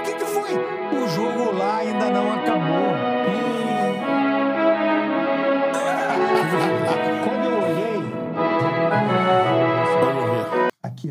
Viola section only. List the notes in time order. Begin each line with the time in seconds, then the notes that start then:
Already playing: E4
0.27 G#4
0.45 F#4
0.81 E4
1.89 B3
2.42 D#4
2.60 C#4
2.97 B3
4.03 C#4
4.56 E4
4.74 D#4
5.10 C#4
6.17 F#4
6.53 E4
6.89 D#4
7.26 E4
8.37 E3
8.91 G#3
9.09 F#3
9.45 E3
10.52 F#3 B3